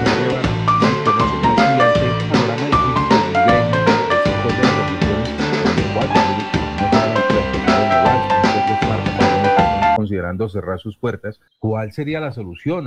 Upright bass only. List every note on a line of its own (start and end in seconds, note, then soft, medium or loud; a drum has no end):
0.00 0.11 D2 loud
0.29 muted upright bass stroke medium
0.44 0.87 A1 medium
1.05 muted upright bass stroke medium
1.19 1.63 D2 medium
1.81 muted upright bass stroke medium
1.95 2.39 A1 medium
2.58 muted upright bass stroke medium
2.73 3.16 D2 loud
3.34 muted upright bass stroke medium
3.49 3.92 A1 loud
4.10 muted upright bass stroke medium
4.25 4.69 G1 medium
4.87 muted upright bass stroke medium
5.01 5.44 D2 loud
5.63 muted upright bass stroke medium
5.78 6.21 G1 medium
6.40 muted upright bass stroke medium
6.54 6.97 D2 medium
7.16 muted upright bass stroke medium
7.29 7.73 C2 loud
7.92 muted upright bass stroke medium
8.06 8.49 G1 medium
8.67 muted upright bass stroke medium
8.83 9.26 G1 loud
9.43 muted upright bass stroke medium
9.59 9.96 D2 medium